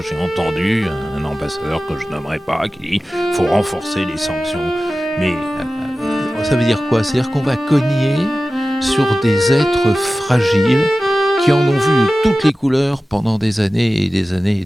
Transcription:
0.03 A4
0.82 G4
3.11 F4
3.47 G4
3.82 D4
4.18 D#4
4.54 F4
4.90 D#4
5.25 D4
5.61 C4
5.99 A3 D4
6.35 D#4
6.72 D4
7.08 C4
7.44 D4
7.80 D#4
8.16 D4
8.52 C4
8.88 G4
9.24 A#4
9.59 F4
9.95 G4
10.30 A#4
10.66 A4
11.02 G4
11.38 F4
11.73 G4
12.08 A4
12.43 G4

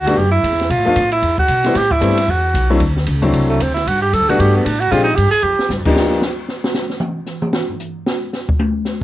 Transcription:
Already playing: D2 F#4
0.06 G3 A3 B3 D4 F#4, ride
0.17 F#2 G4, kick
0.32 E4
0.43 E2, kick, hi-hat pedal, ride
0.52 snare
0.60 snare, ride
0.70 B2 F4, kick, ride
0.78 A2
0.85 F2 F3 A3 B3 D4 F4
0.96 A2, kick, hi-hat pedal, ride
1.12 E4, ride
1.22 E2, kick, ride
1.38 F#4, kick
1.48 B2, hi-hat pedal, ride
1.64 G3 A3 B3 C4 E4, snare, ride
1.75 A2 G4, kick, snare, ride
1.91 E4, kick
2.01 G2 G3 A3 B3 C4 E4, kick, hi-hat pedal, ride
2.10 snare
2.17 snare, ride
2.28 E2 F#4, kick
2.54 B1, kick, hi-hat pedal, ride
2.70 F#3 A3 C4 D4 E4
2.80 D2, kick, ride
2.96 snare
3.06 C#2, kick, hi-hat pedal, ride
3.22 F#3 A3 C4 D4 E4, kick, ride
3.33 C2, kick, ride
3.49 A3
3.60 D2 C4, kick, hi-hat pedal, ride
3.74 E4, snare, ride
3.87 G2 F#4, kick, ride
4.02 G4
4.13 F#2 A4, kick, hi-hat pedal, ride
4.20 D2
4.29 B1 G3 A3 B3 D4 F#4, ride
4.39 G2 G4, kick, ride
4.56 B3
4.66 A2 D4, kick, hi-hat pedal, ride
4.80 F#4, ride
4.91 A#2 F3 G#3 C4 D4 F4 G4, kick, ride
5.04 D#4
5.16 G2 G4, kick, hi-hat pedal, ride
5.31 G#4, muted upright bass stroke, ride
5.43 F2 G4
5.58 muted upright bass stroke, snare
5.69 G2, snare, hi-hat pedal
5.79 F2
5.85 D2 F3 A#3 D4 D#4 G4, kick, crash
5.96 snare
6.11 snare
6.22 snare, hi-hat pedal
6.48 snare
6.64 snare
6.74 snare, hi-hat pedal
6.90 snare
7.00 mid tom
7.26 snare, hi-hat pedal
7.42 mid tom
7.53 snare
7.69 floor tom
7.80 hi-hat pedal
8.06 snare
8.33 snare, hi-hat pedal
8.49 kick
8.59 high tom
8.85 snare, hi-hat pedal

